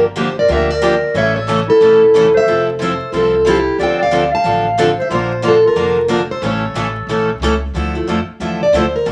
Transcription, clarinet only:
0.18 0.36 G4 medium
0.39 0.50 A#4 medium
0.52 0.73 A#4 medium
0.73 1.16 A#4 medium
1.17 1.35 C#5 medium
1.36 1.66 A4 medium
1.68 2.30 E4 medium
2.34 2.65 C5 medium
2.81 3.11 A4 medium
3.13 3.43 F4 medium
3.47 3.77 E4 medium
3.79 3.97 D5 medium
3.99 4.29 D5 medium
4.32 4.93 F5 medium
4.99 5.09 C5 medium
5.10 5.41 F4 medium
5.44 5.62 F4 medium
5.66 6.07 F4 medium
6.31 6.42 A4 medium
6.44 7.57 A4 medium

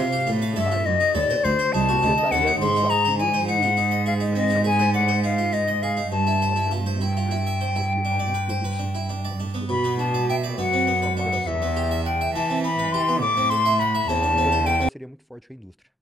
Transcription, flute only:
0.00 0.30 F5 loud
0.57 0.87 E5 medium
0.86 1.16 D#5 loud
1.15 1.46 D5 loud
1.44 1.74 C5 loud
1.73 2.33 A5 loud
2.31 2.60 F#5 loud
2.60 2.91 C6 loud
2.90 3.18 A#5 loud
3.19 3.47 G#5 loud
3.48 4.05 F#5 loud
4.07 4.14 F5 medium
4.36 4.65 D#5 medium
4.66 4.94 G#5 loud
4.94 5.23 F#5 medium
5.24 5.55 F5 medium
5.53 5.84 D#5 medium
5.82 6.11 F5 medium
6.11 6.71 A5 medium
7.01 9.36 G5 medium
9.70 9.97 B5 medium
9.99 10.28 A5 medium
10.29 10.36 G5 medium
10.59 11.16 F#5 medium
11.18 11.48 F#5 medium
11.47 12.05 E5 medium
12.05 12.34 G5 medium
12.35 12.63 A5 medium
12.63 12.94 B5 loud
12.92 13.20 C6 loud
13.21 13.51 D6 loud
13.50 13.81 C6 loud
13.79 14.10 B5 loud
14.08 14.68 A5 loud
14.66 14.89 G5 loud

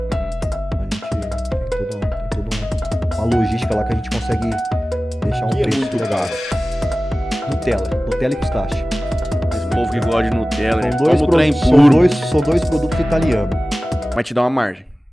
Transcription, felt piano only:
0.00 0.10 B4 medium
0.12 0.40 E5 loud
0.42 0.51 D#5 medium
0.52 0.99 E5 medium
1.02 1.21 E5 medium
1.22 1.31 D#5 medium
1.31 1.50 E5 medium
1.52 1.70 C5 medium
1.72 2.00 B4 loud
2.02 2.11 D#5 medium
2.12 2.59 E5 medium
2.62 2.81 D#5 medium
2.82 2.91 E5 medium
2.91 3.10 D#5 medium
3.11 3.30 E5 medium
3.31 3.60 F#5 loud
3.62 3.71 E5 medium
3.71 4.19 F#5 medium
4.22 4.41 F#5 medium
4.42 4.51 E5 medium
4.52 4.70 F#5 loud
4.71 4.90 D#5 medium
4.92 5.20 B4 loud
5.22 5.31 D#5 medium
5.31 5.79 F#5 medium
5.82 6.01 D#5 medium
6.02 6.11 E5 medium
6.11 6.30 D#5 medium
6.32 6.50 B4 medium
6.51 6.80 E5 loud
6.82 6.91 D#5 medium
6.92 7.39 E5 medium
7.42 7.61 E5 medium
7.62 7.71 D#5 medium
7.71 7.90 E5 medium
7.92 8.10 C5 medium
8.11 8.40 B4 loud
8.42 8.51 D#5 medium
8.52 8.99 E5 medium
9.02 9.21 D#5 medium
9.22 9.31 E5 medium
9.31 9.50 D#5 medium
9.51 9.70 E5 medium
9.71 10.00 F#5 loud
10.02 10.11 E5 medium
10.12 10.59 F#5 medium
10.62 10.81 F#5 medium
10.82 10.91 E5 medium
10.91 11.10 F#5 loud
11.11 11.30 D#5 medium
11.32 11.60 B4 medium
11.62 11.71 D#5 medium
11.71 12.19 F#5 medium
12.22 12.41 D#5 medium
12.42 12.51 E5 medium
12.51 12.70 D#5 medium
12.72 12.90 B4 medium
12.92 13.20 E5 loud
13.22 13.31 D#5 medium
13.32 13.79 E5 medium
13.82 14.01 E5 medium
14.02 14.11 D#5 medium
14.12 14.16 E5 medium

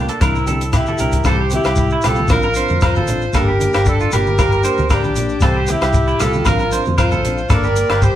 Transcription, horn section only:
0.00 0.21 A#3 medium
0.00 0.22 D4 medium
0.23 0.96 C4 medium
0.23 0.73 E4 medium
0.75 1.23 E4 soft
0.75 1.23 G4 medium
1.26 1.50 G4 medium
1.26 1.51 C5 medium
1.53 2.01 E4 medium
1.53 2.01 G4 medium
2.05 2.30 F4 medium
2.05 2.31 A4 medium
2.32 2.79 F4 medium
2.32 2.80 A#4 loud
2.84 3.32 F4 medium
2.84 3.32 C5 medium
3.36 3.87 G4 medium
3.36 3.87 A#4 loud
3.88 4.13 D4 medium
3.88 4.13 A4 medium
4.14 4.87 G4 medium
4.14 4.87 A#4 loud
4.92 5.40 D4 medium
4.92 5.40 G4 medium
5.43 5.68 G4 medium
5.43 5.69 C5 medium
5.69 6.21 E4 medium
5.69 6.21 G4 medium
6.21 6.46 F4 medium
6.21 6.47 A4 medium
6.47 6.84 F4 medium
6.47 6.84 A#4 loud
6.98 7.47 F4 medium
6.98 7.47 C5 medium
7.50 8.03 A#4 medium
7.50 8.02 D5 loud
8.02 8.15 G4 medium
8.02 8.15 C5 loud

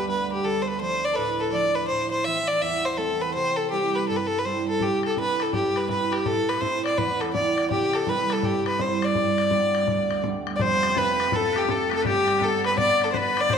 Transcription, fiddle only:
0.09 0.30 B4 medium
0.32 0.46 G4 medium
0.45 0.63 A4 medium
0.62 0.69 C5 medium
0.68 0.80 B4 medium
0.81 1.06 C5 medium
1.05 1.14 D5 medium
1.13 1.17 A4 medium
1.13 1.41 B4 medium
1.39 1.52 A4 medium
1.53 1.77 D5 medium
1.75 1.87 B4 medium
1.88 2.10 C5 medium
2.11 2.26 C5 medium
2.24 2.49 E5 loud
2.48 2.63 D5 medium
2.61 2.86 E5 loud
2.85 2.99 C5 medium
2.97 3.23 A4 medium
3.21 3.33 B4 medium
3.34 3.58 C5 loud
3.57 3.71 A4 medium
3.71 3.97 G4 medium
3.95 4.08 B4 medium
4.09 4.18 A4 medium
4.17 4.28 B4 medium
4.27 4.40 A4 medium
4.39 4.47 B4 medium
4.45 4.68 C5 medium
4.69 4.84 A4 medium
4.82 5.04 G4 medium
5.06 5.17 A4 medium
5.20 5.43 B4 medium
5.42 5.53 A4 medium
5.54 5.79 G4 medium
5.77 5.89 B4 medium
5.90 6.14 B4 medium
6.12 6.27 G4 medium
6.26 6.50 A4 medium
6.49 6.62 B4 medium
6.61 6.84 C5 medium
6.85 6.99 D5 medium
6.98 7.22 B4 medium
7.21 7.33 A4 medium
7.33 7.68 D5 medium
7.71 7.96 G4 medium
7.95 8.10 A4 medium
8.09 8.33 B4 medium
8.32 8.46 A4 medium
8.44 8.67 G4 medium
8.67 8.83 B4 medium
8.81 9.06 C5 medium
9.04 10.25 D5 medium
10.56 10.63 D5 medium
10.61 11.00 C5 loud
10.98 11.37 B4 loud
11.35 11.59 A4 medium
11.58 11.73 G4 medium
11.72 11.94 A4 medium
11.95 12.06 A4 medium
12.07 12.45 G4 loud
12.44 12.65 A4 loud
12.66 12.78 B4 medium
12.79 13.06 D5 loud
13.04 13.11 A4 medium
13.12 13.18 C5 medium
13.17 13.42 B4 medium
13.41 13.55 D5 loud
13.53 13.58 C5 loud

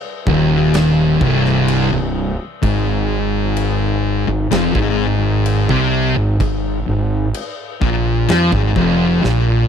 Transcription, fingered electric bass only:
0.27 1.17 D#1 loud
1.21 1.88 C1 loud
1.92 2.36 C1 medium
2.63 4.24 G#1 loud
4.28 4.49 G#1 medium
4.51 4.73 F1 loud
4.75 5.65 G#1 loud
5.69 6.13 C2 loud
6.17 6.38 G#1 medium
6.40 6.84 G#1 medium
6.88 7.31 G#1 medium
7.82 8.25 A#1 medium
8.30 8.51 F2 loud
8.52 8.74 G#1 loud
8.76 9.20 F1 loud
9.24 9.67 A#1 medium

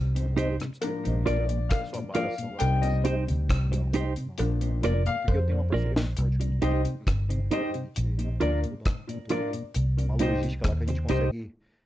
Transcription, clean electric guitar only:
0.37 0.55 D#4 loud
0.37 0.56 G4 loud
0.37 0.56 C5 loud
1.26 1.45 F4 medium
1.26 1.45 A#4 loud
1.26 1.46 D5 loud
2.15 2.34 F4 medium
2.15 2.34 A#4 medium
2.15 2.35 D5 medium
3.05 3.23 D#4 medium
3.05 3.23 G4 medium
3.05 3.24 C5 medium
3.72 muted clean electric guitar stroke soft
3.94 4.12 D#4 medium
3.94 4.13 G4 medium
3.94 4.13 C5 loud
4.84 5.02 F4 medium
4.84 5.02 A#4 loud
4.84 5.03 D5 medium
5.72 5.91 F4 medium
5.72 5.92 A#4 medium
5.72 5.92 D5 medium
6.62 6.80 D#4 medium
6.62 6.81 G4 medium
6.62 6.81 C5 medium
7.51 7.70 D#4 medium
7.51 7.70 G4 loud
7.51 7.71 C5 loud
8.40 8.59 F4 medium
8.40 8.59 A#4 medium
8.40 8.60 D5 medium
9.30 9.49 F4 medium
9.30 9.49 A#4 medium
9.30 9.49 D5 medium
10.21 10.38 D#4 medium
10.21 10.39 G4 medium
10.21 10.39 C5 loud
10.89 muted clean electric guitar stroke soft
11.10 11.27 D#4 medium
11.10 11.28 G4 medium
11.10 11.28 C5 medium

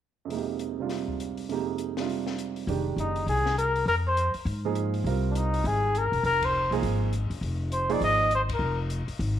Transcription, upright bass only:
2.67 2.95 F1 medium
2.96 3.25 F#1 medium
3.27 3.83 C2 medium
3.86 4.30 F2 medium
4.34 muted upright bass stroke soft
4.45 5.02 G#2 medium
5.04 5.61 C2 medium
5.64 6.09 G#1 medium
6.12 6.23 E1 medium
6.23 6.68 F1 medium
6.71 6.82 C2 medium
6.83 7.27 G#1 medium
7.30 7.41 F#1 medium
7.41 7.98 F1 medium
8.01 8.57 G#1 medium
8.59 9.04 F1 medium
9.08 muted upright bass stroke soft
9.19 9.39 G#1 medium

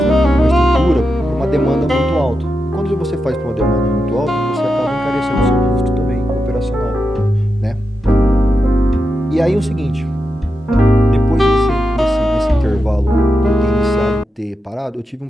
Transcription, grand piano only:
0.00 3.58 G3 soft
0.00 3.60 A#3 soft
0.07 1.53 C4 soft
0.07 1.55 D#4 soft
1.55 3.61 C4 soft
1.55 3.61 D#4 soft
1.55 2.42 F4 soft
2.44 2.89 F4 soft
2.73 3.29 G4 soft
3.02 3.48 A#4 soft
3.32 3.59 C5 soft
3.60 5.38 G#3 medium
3.60 5.38 C#4 soft
3.60 5.38 F4 medium
3.60 5.38 C5 soft
5.33 7.13 G3 soft
5.33 7.15 B3 soft
5.41 7.17 C#4 soft
5.41 7.19 F#4 medium
6.29 6.70 C#5 soft
6.52 6.89 B4 soft
6.74 7.00 A4 soft
6.95 7.25 G4 soft
8.05 10.67 A#3 soft
8.05 8.62 C4 soft
8.05 10.73 D#4 soft
8.05 10.73 G4 medium
8.63 10.70 C4 soft
8.63 10.72 F4 soft
10.68 12.48 A#3 medium
10.68 12.50 C4 soft
10.76 12.52 D#4 soft
10.76 12.54 G4 medium
13.07 14.24 G#3 medium
13.07 14.24 A#3 soft
13.14 14.24 E4 soft
13.14 14.24 G4 medium

